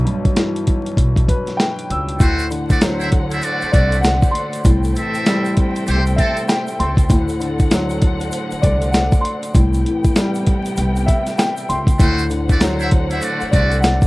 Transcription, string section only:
2.20 4.62 D3 medium
2.20 11.96 A3 medium
2.20 4.62 C5 medium
2.20 4.62 F#5 medium
4.66 7.08 C3 medium
4.66 7.08 C5 medium
4.66 7.08 G5 medium
7.09 9.52 D3 medium
7.09 9.52 C5 medium
7.09 9.52 F#5 medium
9.53 11.96 C3 medium
9.53 11.96 B3 medium
9.53 11.96 G5 loud
11.99 14.06 D3 medium
11.99 14.06 A3 medium
11.99 14.06 C5 medium
11.99 14.06 F#5 medium

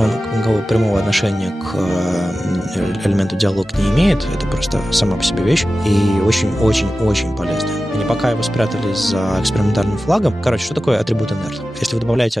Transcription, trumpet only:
0.01 0.17 D#5 medium
0.94 1.10 D#5 medium
1.86 2.02 D#5 medium
2.79 2.96 E5 medium
3.75 4.18 D5 loud
4.21 4.69 C5 loud
4.67 5.15 A#4 loud
5.14 5.59 F4 loud
5.60 6.28 A4 loud
6.29 6.39 C5 loud
6.52 7.19 E5 loud
7.43 7.86 D#5 loud
7.89 8.36 D5 loud
8.35 9.04 C5 loud
9.03 9.25 A#4 loud
9.26 9.97 A4 loud
9.95 10.20 G4 loud
10.18 10.89 F4 medium
11.11 11.59 D5 medium
11.58 12.04 C5 medium
12.04 12.16 A#4 medium

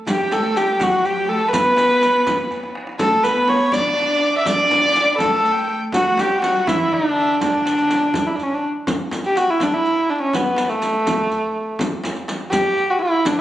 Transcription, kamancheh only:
0.09 0.34 G4 medium
0.33 0.59 A4 medium
0.57 0.84 G4 medium
0.83 1.07 F#4 medium
1.05 1.30 G4 medium
1.29 1.51 A4 medium
1.51 2.71 B4 loud
3.00 3.25 A4 loud
3.24 3.50 B4 loud
3.49 3.74 C#5 loud
3.72 4.37 D5 loud
4.38 4.48 E5 medium
4.47 5.18 D5 loud
5.18 5.71 A4 loud
5.94 6.21 F#4 medium
6.20 6.41 G4 medium
6.42 6.68 F#4 medium
6.67 6.95 E4 medium
6.94 7.42 D4 loud
7.44 8.28 D4 medium
8.26 8.37 E4 medium
8.36 8.44 D4 medium
8.43 8.55 C#4 medium
8.54 8.63 D4 medium
9.26 9.39 G4 medium
9.37 9.51 F#4 medium
9.50 9.64 E4 medium
9.63 9.75 D4 medium
9.73 10.11 E4 medium
10.10 10.21 D4 medium
10.22 10.36 C#4 medium
10.35 10.72 B3 medium
10.70 11.78 A3 medium
12.51 12.91 G4 loud
12.90 13.01 F#4 medium
13.02 13.28 E4 medium
13.27 13.40 D4 medium

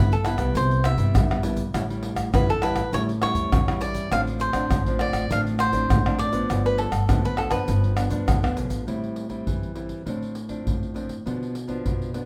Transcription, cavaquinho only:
0.00 0.12 B4 medium
0.13 0.27 A4 medium
0.26 0.53 B4 medium
0.57 0.87 C5 medium
0.85 1.41 E5 medium
2.35 2.49 B4 medium
2.50 2.63 A4 medium
2.63 2.91 B4 medium
2.94 3.02 C#5 medium
3.23 3.84 C#5 loud
3.81 4.12 D5 medium
4.12 4.20 F5 loud
4.41 5.02 C5 medium
5.01 5.32 D5 medium
5.32 5.40 F5 loud
5.60 6.19 C5 medium
6.19 6.65 D5 medium
6.66 6.79 B4 medium
6.79 7.25 A4 medium
7.25 7.40 B4 medium
7.38 7.51 A4 medium
7.51 8.38 B4 medium

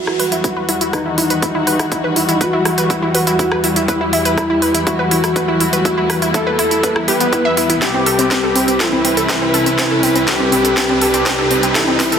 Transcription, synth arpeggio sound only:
0.07 0.13 E4 medium
0.19 0.25 B4 medium
0.32 0.38 E4 medium
0.44 0.50 E4 medium
0.57 0.62 B4 medium
0.69 0.75 E4 medium
0.81 0.87 E4 medium
0.93 0.99 B4 medium
1.06 1.12 E4 medium
1.18 1.24 E4 medium
1.30 1.36 B4 medium
1.42 1.48 E4 medium
1.55 1.61 E4 medium
1.67 1.73 B4 medium
1.79 1.85 E4 medium
1.92 1.98 E4 medium
2.04 2.10 B4 medium
2.16 2.22 E4 medium
2.29 2.34 E4 medium
2.41 2.47 B4 medium
2.53 2.59 E4 medium
2.65 2.71 E4 medium
2.78 2.84 B4 medium
2.90 2.96 E4 medium
3.02 3.08 E4 medium
3.15 3.21 B4 medium
3.27 3.33 E4 medium
3.39 3.45 E4 medium
3.52 3.57 B4 medium
3.64 3.70 E4 medium
3.76 3.82 E4 medium
3.88 3.94 B4 medium
4.01 4.07 E4 medium
4.13 4.19 E4 medium
4.25 4.31 B4 medium
4.37 4.43 E4 medium
4.50 4.56 E4 medium
4.62 4.68 B4 medium
4.75 4.80 E4 medium
4.87 4.93 E4 medium
4.99 5.05 B4 medium
5.11 5.17 E4 medium
5.24 5.30 E4 medium
5.36 5.42 B4 medium
5.48 5.54 E4 medium
5.61 5.66 E4 medium
5.73 5.79 B4 medium
5.85 5.91 E4 medium
5.98 6.03 E4 medium
6.10 6.16 B4 medium
6.22 6.28 E4 medium
6.34 6.40 E4 medium
6.47 6.52 B4 medium
6.59 6.65 E4 medium
6.71 6.77 E4 medium
6.83 6.89 B4 medium
6.96 7.02 E4 medium
7.08 7.12 G4 loud
7.20 7.24 B3 medium
7.33 7.41 E4 medium
7.45 7.51 E5 loud
7.57 7.61 E4 medium
7.70 7.75 E4 medium
7.82 7.88 C4 medium
7.94 8.00 C4 medium
8.06 8.12 A4 medium
8.19 8.25 C4 medium
8.31 8.37 C4 medium
8.43 8.49 A4 medium
8.56 8.61 C4 medium
8.68 8.74 C4 medium
8.80 8.86 A4 medium
8.93 8.98 C4 medium
9.05 9.11 C4 medium
9.17 9.23 A4 medium
9.29 9.35 C4 medium
9.42 9.48 C4 medium
9.54 9.60 A4 medium
9.66 9.72 C4 medium
9.79 9.84 C4 medium
9.91 9.97 A4 medium
10.03 10.09 C4 medium
10.16 10.21 C4 medium
10.28 10.34 A4 medium
10.40 10.46 C4 medium
10.52 10.58 C4 medium
10.65 10.71 A4 medium
10.77 10.83 C4 medium
10.89 10.95 C4 medium
11.02 11.07 A4 medium
11.14 11.20 C4 medium
11.26 11.32 C4 medium
11.39 11.44 A4 medium
11.51 11.57 C4 medium
11.63 11.69 C4 medium
11.75 11.81 A4 medium
11.88 11.93 C4 medium
12.00 12.06 C4 medium
12.12 12.18 A4 medium

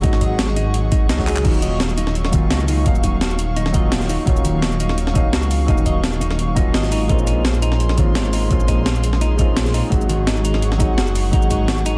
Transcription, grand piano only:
0.00 0.02 F#3 medium
0.00 0.89 F#3 medium
0.00 0.03 G#3 medium
0.00 0.89 G#3 medium
0.00 0.04 C#4 medium
0.00 0.90 C#4 medium
0.00 0.04 D#4 medium
0.00 0.05 F#4 medium
0.04 0.90 D#4 medium
0.04 0.91 F#4 medium
1.18 1.25 F#3 medium
1.18 1.25 G#3 medium
1.18 1.25 C#4 medium
1.18 1.25 D#4 medium
1.18 1.26 F#4 medium
1.26 1.41 F#3 loud
1.26 1.43 G#3 medium
1.26 1.43 C#4 medium
1.26 1.43 D#4 medium
1.26 1.43 G#4 loud
1.43 2.30 F#3 medium
1.43 2.31 A#3 medium
1.43 2.31 C#4 medium
1.43 2.31 D#4 medium
1.43 2.32 F4 medium
2.31 2.83 F#3 medium
2.31 2.83 A#3 medium
2.31 2.84 C#4 medium
2.31 2.84 D#4 medium
2.31 2.85 F4 medium
2.84 3.71 F#3 medium
2.84 3.72 A#3 medium
2.84 3.72 C#4 medium
2.84 3.73 D#4 medium
2.84 3.73 F5 medium
3.72 4.24 F#3 medium
3.72 4.25 A#3 medium
3.72 4.25 C#4 medium
3.72 4.26 D#4 medium
3.72 4.26 F4 medium
4.25 5.12 F#3 medium
4.25 5.13 A#3 medium
4.25 5.13 C#4 medium
4.25 5.14 D#4 medium
4.25 5.14 F4 medium
5.14 5.65 F#3 medium
5.14 5.66 A#3 medium
5.14 5.66 C#4 medium
5.14 5.67 D#4 medium
5.14 5.67 F5 medium
5.67 6.53 F#3 medium
5.67 6.54 A#3 medium
5.67 6.55 C#4 medium
5.67 6.55 D#4 medium
5.67 6.55 F5 medium
6.55 7.07 F#3 medium
6.55 7.07 A#3 medium
6.55 7.07 C#4 medium
6.55 7.08 D#4 medium
6.55 7.08 F4 medium
7.08 7.94 G#3 medium
7.08 7.95 A#3 medium
7.08 7.96 C4 medium
7.08 7.96 C#4 medium
7.08 7.97 F4 medium
7.96 8.47 G#3 medium
7.96 8.48 A#3 medium
7.96 8.49 C4 medium
7.96 8.49 C#4 medium
7.96 8.50 F4 medium
8.49 9.36 G#3 medium
8.49 9.36 A#3 medium
8.49 9.37 C4 medium
8.49 9.37 C#4 medium
8.49 9.38 F4 medium
9.37 9.89 G#3 medium
9.37 9.89 A#3 medium
9.37 9.90 C4 medium
9.37 9.90 C#4 medium
9.37 9.91 F4 medium
9.90 10.77 F#3 medium
9.90 10.77 G#3 medium
9.90 10.78 C#4 medium
9.90 10.79 D#4 medium
9.90 10.79 F#4 medium
10.78 11.30 F#3 medium
10.78 11.30 G#3 medium
10.78 11.31 C#4 medium
10.78 11.31 D#4 medium
10.78 11.32 F#4 medium
11.31 11.97 F#3 medium
11.31 11.97 G#3 medium
11.31 11.97 C#4 medium
11.31 11.97 D#4 medium
11.31 11.97 F#4 medium

